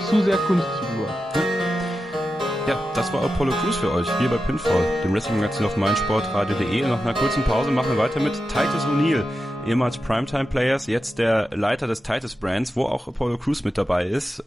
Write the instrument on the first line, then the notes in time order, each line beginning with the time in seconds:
harpsichord
Already playing: F3 C5 D#5
0.07 A#3
0.32 D#3 C4 G#4
0.58 C#3
0.82 C4
1.08 C3
1.34 F#3 A#3 A#4 C#5
1.60 F3
2.13 D#3
2.40 C#3 G#3 C5
2.67 D#3
2.95 F#3 C#5
3.22 F3
3.50 F3 G#3 G#4 C5
4.07 F3 G#3 C#5
4.65 D#3 A#3 A#4
5.24 C#3 C4
5.56 A#3
5.86 G#2 G#3 D#5
6.18 F#3
6.49 A#2 F3
6.82 F#3
7.15 C3 G#3 C5 D#5
7.48 A#3
7.83 D#3 C4
8.19 G#3
8.55 C#3 G#3 C#4 F4 G#4 F5